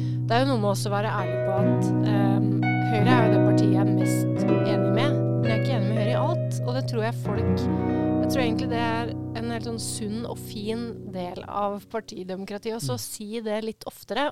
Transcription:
harp
Already playing: B2 F#3 B3 D#4 B4 B5
1.18 F#4 B4 D#5
1.57 B2 F#3
1.62 B3 D#4
2.62 F#5
2.98 B2 F#3
3.05 B3 D#4
3.11 F#4 B4 D#5
4.01 C#5
4.36 B2 G3
4.41 B3
4.48 E4 G4 B4
5.45 C#5
5.96 D#5
7.25 B1
7.35 F#2
7.47 F#3
7.57 B3
7.68 D#4
7.79 F#4
7.89 D#5

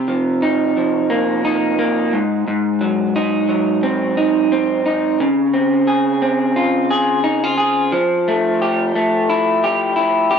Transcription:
clean electric guitar
Already playing: C3 G4
0.08 F3
0.42 D#4
0.77 F3
1.10 A#3
1.45 D#4
1.79 A#3
2.13 G#2
2.48 G#2
2.81 F#3
3.16 D#4
3.49 F#3
3.83 C4
4.17 D#4
4.52 C4
4.86 D#4
5.20 C#3
5.54 C4
5.87 G#4
6.22 C4
6.56 F4
6.90 G#4
7.24 D#4
7.44 F4
7.58 G#4
7.92 F3
8.28 A3
8.62 G4
8.95 A3
9.30 E4
9.64 G4
9.96 E4
10.31 G4

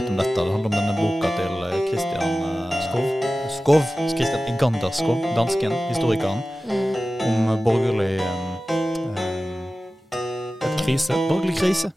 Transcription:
harpsichord
Already playing: B2 D5
0.19 C3 E5
0.72 D3 F5
0.97 E3
1.23 F3 D5
1.72 G3
1.97 F3
2.21 E3 G5
2.71 D3 F5
2.96 C3
3.22 C#3 E5
3.73 D3 G5
3.97 E3
4.22 C#3 A5
4.74 D3
4.98 E3
5.23 F3
5.47 G3
5.70 F3
5.95 E3
6.20 D3
6.70 C3
6.94 B2
7.20 A2 A4
7.70 C3
8.19 D3 B4
8.69 E3 C5
9.17 F#3 A4
10.12 B2 D#5
10.61 D#3 C5
11.11 E3 B4
11.60 D5

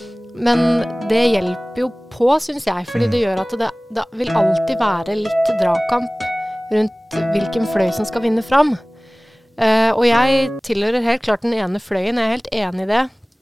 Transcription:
guzheng
Already playing: G#3 G#4 B4
0.53 E3 E5
0.78 B3
1.01 E4 F5
1.14 E5
1.24 F#4 F5
1.41 E5
1.46 B4
2.88 C#5
3.37 B4
4.27 E3 E5
5.25 E5
5.48 E5
5.75 F#5
6.20 F#5
7.12 E3 E5
7.39 B3
7.63 E4
7.88 F#4
8.13 B4
10.11 C#3 C#5

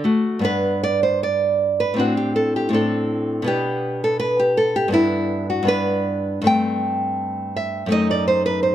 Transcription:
nylon-string guitar
0.04 A3 F#4
0.39 G2 B3
0.44 D4 B4
0.83 D5
1.03 C5
1.23 D5
1.80 B4
1.94 A2 C4
1.98 D4 F#4
2.17 G4
2.36 A4
2.56 G4
2.69 A2 C4
2.73 D4 A4
3.42 B2 B3
3.46 D4 G4
4.04 A4
4.20 B4
4.39 G4
4.57 A4
4.76 G4
4.88 G2 B3
4.92 D4 E4
5.50 F#4
5.63 G2 B3
5.67 D4 B4
6.42 G2 A3
6.46 C4 G5
7.56 E5
7.86 F#2 A3
7.90 D#4 D#5
8.11 D5
8.28 C5
8.46 B4
8.63 C5

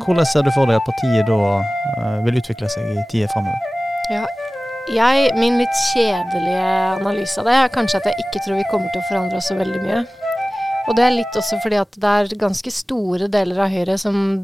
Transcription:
quena
0.04 G5
0.09 E5
0.24 G5
0.40 G5
0.71 A5
0.87 G5
1.03 E5
1.37 F5
2.63 D5
2.95 F5
3.26 G5
3.43 G5
3.60 F5
3.64 D5
3.72 F5
4.36 D5
4.51 C5 C#5
5.15 E5
5.30 G5
5.48 G5
6.12 A5
6.26 G5
6.57 G5
6.62 F5
6.90 D5
7.05 D5
7.71 D5
8.02 F5
8.34 G5
8.49 G5
8.65 F5
9.44 D5
9.60 C5
10.21 E5
10.36 G5
10.51 A5
10.56 G5
10.83 A5
11.00 G5
11.15 E5 F5
11.47 F5

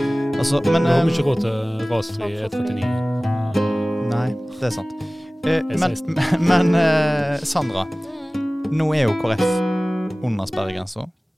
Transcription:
nylon-string guitar
Already playing: C#3 G#3 C#4 E4 G#4
0.33 E4
0.64 C#3 G#3 B3 E4 B4
1.37 G#3
1.79 E4
2.09 G#2
2.52 B3
2.82 B2
3.23 A2
3.54 G#2 G#3 C4 D#4 C5
4.27 G#3
4.70 D#4
5.01 D#3
5.43 C4
5.74 G#3
6.16 D#4
6.46 A2 A3 C#4 E4 A4
7.19 A3
7.61 E4
7.92 E3
8.34 C#4
8.64 A3
9.08 E4
9.38 B2 F#3 D#4 F#4 B4
10.10 F#3
10.53 F#4

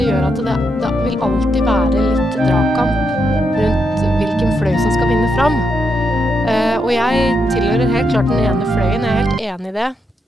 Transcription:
pipe organ
0.04 D2 D3 A#3 F5
0.24 A3
0.43 C2 C3 A#3 E5
0.62 C4
0.81 A#1 A#2 D4 D5
1.01 A#3
1.20 A1 A2 C4 C5
1.60 D5
1.98 E5
2.18 A5
2.38 C2 C3 D#4 G5
2.77 A1 A2
2.96 D4
3.15 G1 G2 C4
3.35 D#4
3.54 F1 F2 A5
3.94 G1 G2
4.33 A1 A2
4.52 D2 D3
4.72 A#1 A#2 F4 A#5
5.33 G4
5.52 F4
5.71 D#4
5.91 D4
6.11 C4
6.30 D4
6.50 D#4
6.69 F4
6.90 G4
7.09 A#1 A#2 F4 A#5
7.29 A1 A2
7.49 A#1 A#2 G5
7.69 C2 C3
7.89 D2 D3 F5
8.09 C2 C3
8.28 A#1 A#2 G4 D#5
8.67 A1 A2 F5
9.06 G1 G2 G5
9.26 C6

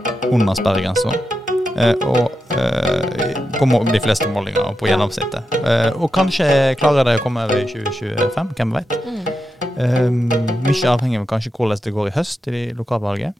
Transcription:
harpsichord
0.05 A#2 F4 D5
0.23 B2
0.40 A#2
0.58 G#2
0.75 A#2
0.96 B4
1.11 D3 A#4
1.31 G#4
1.48 F#4
1.66 F4
1.83 F#4
2.01 G#4
2.15 D#3 D#4 A#4
2.51 F3 C#5
2.85 F#3 D#5
3.03 F3
3.19 D#3 F#5
3.36 C#3
3.54 D3 F5
3.70 D#3
3.87 F3 D#5
4.03 D3
4.21 D#3 D#4 C#5
4.56 B4
4.87 F#3 A#4
5.22 G#4
5.52 D3 A#4
5.84 D3
6.16 C#3 F4
6.49 D#3 G#4
6.81 C#3 A#4
7.17 C#5
7.49 B2 D#5
7.86 G#4
8.18 A#2 F4 B4
8.91 D3 A#4
9.27 D#3
9.62 F3
9.96 F#3
10.31 D#3 D#4 A#4
10.48 F3
10.65 F#3 C#5
10.82 F3

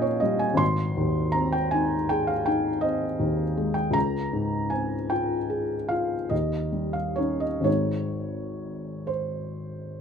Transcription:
felt piano
Already playing: A#1 A#2 C#4 D#4 G4 D#5 F5 G5 G#5
0.02 C#5
0.20 G3 D#5
0.39 G#5
0.54 G#1 C6
0.97 D#2
1.32 C4 A#5
1.52 G5
1.71 D#4 G#5
2.09 G#4 G5
2.27 F5
2.46 D#4 G5
2.81 C4 D#5
3.20 D#2
3.57 G#3
3.74 G5
3.91 C#2 A#5
4.33 G#2
4.70 C4 G#5
5.10 F4 G5
5.50 G#4
5.89 F4 F5
6.29 D#2 D#5
6.73 G3
6.93 F5
7.16 C#4 D#4 C#5
7.40 D#5
7.61 G#1 G#3 C4 D#4 C#5
9.07 C5

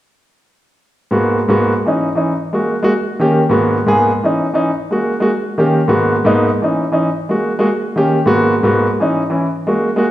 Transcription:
grand piano
1.11 G#2 A#3 B3 F#4
1.48 G#2 A#3 B3 F#4
1.86 E3 C#4 D#4
2.15 E3 C#4 D#4
2.53 G#3 A#3 F#4
2.83 G#3 A#3 F#4
3.19 D#3 A#3 C#4 G4
3.49 G#2 A#3 B3 F#4
3.86 G#2 A#3 B3 G#4
4.23 E3 C#4 D#4
4.54 E3 C#4 D#4
4.91 G#3 A#3 F#4
5.20 G#3 A#3 F#4
5.58 D#3 A#3 C#4 G4
5.88 G#2 A#3 B3 F#4
6.25 G#2 A#3 B3 D#4
6.62 E3 C#4 D#4
6.92 E3 C#4 D#4
7.29 G#3 A#3 F#4
7.59 G#3 A#3 F#4
7.96 D#3 A#3 C#4 G4
8.26 G#2 A#3 B3 F#4
8.63 G#2 A#3 B3 F#4
9.00 E3 C#4 D#4
9.30 E3 C#4 E4
9.67 G#3 A#3 F#4
9.96 G#3 A#3 F#4

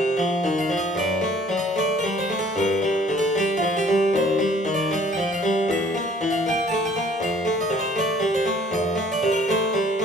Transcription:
harpsichord
Already playing: C3 C5
0.17 F3
0.44 D#3
0.58 F5
0.69 F3
0.77 D#5
0.95 F#2 D5
1.21 A3
1.49 F#3
1.57 D#5
1.76 A3 D5
1.99 A#4
2.03 G3
2.18 C5
2.30 A3
2.39 A4
2.56 G2 A#4
2.82 G3
3.09 D3
3.18 A4
3.35 G3 G4
3.57 F4
3.62 F3
3.77 G4
3.88 G3
4.14 D#2 C5
4.39 G3
4.65 D#3
4.74 D5
4.91 G3 D#5
5.13 G5
5.17 F3
5.32 F5
5.43 G3
5.69 E2 E5
5.95 A#3
6.21 E3
6.30 F5
6.46 A#3 G5
6.68 A3 A5
6.85 G5
6.96 A#3
7.20 F2 F5
7.45 A3
7.61 D#5
7.70 C3
7.79 C5
7.96 A3 D5
8.20 G3
8.35 C5
8.46 A3
8.71 F2 D#5
8.96 A3
9.12 D5
9.23 C3
9.32 A#4
9.49 A3 C5
9.73 G3
10.00 A3

